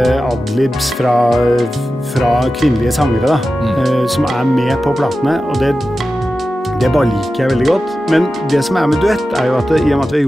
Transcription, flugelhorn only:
X:1
M:4/4
L:1/16
Q:"Swing 16ths" 1/4=71
K:F#
V:1 name="Flugelhorn"
G2 z12 z2 | c4 A4 G4 F4 | E2 z2 G4 A4 G3 z |]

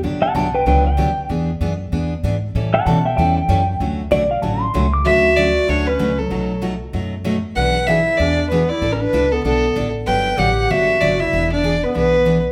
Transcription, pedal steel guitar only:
X:1
M:4/4
L:1/8
Q:"Swing" 1/4=192
K:D
V:1 name="Pedal steel guitar"
z [fa] [fa] [Bg] [Bg] g3 | z8 | z [fa] [fa] [eg] [eg] g3 | z2 d =f a =c'2 d' |
z8 | z8 | z8 | z8 |
z8 | z8 |]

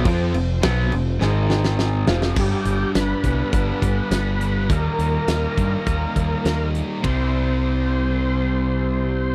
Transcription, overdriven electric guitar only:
X:1
M:4/4
L:1/8
Q:1/4=103
K:Gdor
V:1 name="Overdriven electric guitar" clef=bass
[F,CF] [F,,C,] [=B,,^F,=B,] [=F,,C,] [_A,,_E,_A,]3 [F,,C,=F,] | [G,,D,G,=B,D]8 | [_E,G,B,_E]8 | [C,G,CE]8 |]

